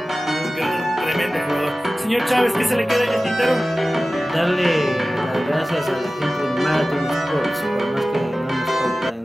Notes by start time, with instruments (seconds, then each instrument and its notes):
Already playing: fingered electric bass B1, grand piano D#3 D#4 D#5
0.08 baritone saxophone D#3, trumpet section D#5 F#5, high bongo, high conga, high timbale, claves
0.26 grand piano D#3 D#4 D#5, trumpet section D#5 F#5, high conga, high timbale
0.44 high bongo, high conga, low timbale
0.61 fingered electric bass B2, baritone saxophone F#3, grand piano F#3 F#4 A4, trumpet section F#5 A5, high bongo, high conga, low conga, high timbale, claves
0.80 high bongo, high conga, low conga
0.97 grand piano F#3 F#4 A4, baritone saxophone F#3, trumpet section D#5 F#5, high bongo, high timbale
1.15 fingered electric bass G2, high bongo, low bongo, high conga, high timbale, low timbale, claves
1.32 grand piano D3 D4 D5, baritone saxophone F#3, trumpet section B4 E5, high bongo
1.50 grand piano D3 D4 D5, high bongo, high conga, high timbale
1.67 high conga, high timbale
1.84 baritone saxophone E3, grand piano G3 G4 A4, high bongo, high conga, high timbale, low timbale, claves
2.02 fingered electric bass B2, high bongo, high conga
2.19 grand piano D3 D4 D5, baritone saxophone E3, high bongo, high conga, high timbale, claves
2.37 grand piano G3 G4 A4, high bongo, high conga, high timbale
2.55 fingered electric bass A2, baritone saxophone D3, high bongo, low bongo, high conga, high timbale, low timbale
2.72 grand piano C#3 C#4 C#5, high bongo
2.89 baritone saxophone E3, trumpet section C#5 E5, high bongo, high conga, high timbale, claves
3.07 grand piano C#3 C#4 C#5, trumpet section C#5 E5, high conga, high timbale
3.24 trumpet section E5 G5, high bongo, high conga, low timbale
3.42 fingered electric bass E2, grand piano E3 E4 G4, baritone saxophone G3, high bongo, high conga, low conga, high timbale, claves
3.59 trumpet section C#5 E5, high bongo, high conga
3.77 grand piano E3 E4 G4, baritone saxophone G3, trumpet section D5 F#5, high bongo, high conga, high timbale
3.94 fingered electric bass D2, trumpet section C#5 E5, high bongo, low bongo, high conga, high timbale, low timbale, claves
4.12 grand piano D3 D4 D5, baritone saxophone G3, high bongo, high conga
4.29 grand piano D3 D4 D5, trumpet section A4 D5, high bongo, high conga, high timbale
4.47 high conga, high timbale
4.65 baritone saxophone F#3, grand piano F#3 F#4 A4, high bongo, high conga, high timbale, low timbale, claves
4.76 high bongo
4.82 fingered electric bass A1, high conga
4.88 high bongo
4.99 grand piano D3 D4 D5, baritone saxophone F#3, high bongo, high conga, high timbale, claves
5.11 low bongo
5.17 grand piano F#3 F#4 A4, high conga, high timbale
5.23 low bongo
5.34 fingered electric bass G1, baritone saxophone D3, low bongo, high conga, high timbale, low timbale
5.46 low bongo
5.52 grand piano D3 D4 D5, high conga
5.58 low bongo
5.69 trumpet section B4 E5, high bongo, high conga, high timbale, claves
5.87 grand piano G3 F#4 G4, trumpet section B4 D5, high conga, high timbale
6.04 high bongo, high conga, low timbale
6.22 fingered electric bass B1, grand piano D3 D4 D5, trumpet section B4 D5, high bongo, high conga, low conga, high timbale, claves
6.40 high bongo, high conga
6.57 grand piano G3 F#4 G4, trumpet section B4 D5, high bongo, high conga, high timbale
6.74 fingered electric bass E2, high bongo, low bongo, high conga, high timbale, low timbale, claves
6.92 grand piano D3 D4 D5, trumpet section D5 F#5, high bongo
7.09 grand piano D3 D4 D5, trumpet section B4 E5, high bongo, high conga, high timbale
7.27 trumpet section B4 D5, high conga, high timbale
7.44 grand piano D3 D4 D5, high bongo, high conga, high timbale, low timbale, claves
7.62 fingered electric bass G#2, grand piano G#3 G#4 B4, high bongo, high conga
7.79 high bongo, high conga, high timbale, claves
7.97 grand piano G#3 G#4 B4, high bongo, high conga, high timbale
8.15 fingered electric bass E2, high bongo, low bongo, high conga, high timbale, low timbale
8.32 grand piano C3 C4 C5, high bongo
8.49 trumpet section A4 C5, high bongo, high conga, high timbale, claves
8.67 grand piano E3 E4 G4, trumpet section A4 C5, high conga, high timbale
8.85 high bongo, high conga, low timbale
9.02 fingered electric bass E2, grand piano C3 C4 C5, trumpet section C5 E5, high bongo, high conga, low conga, high timbale, claves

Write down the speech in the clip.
Un, un tremendo jugador. Señor Chávez, ¿qué se le queda en el tintero? Darle las gracias a la gente de Marathon Sports, por más que no nos pautan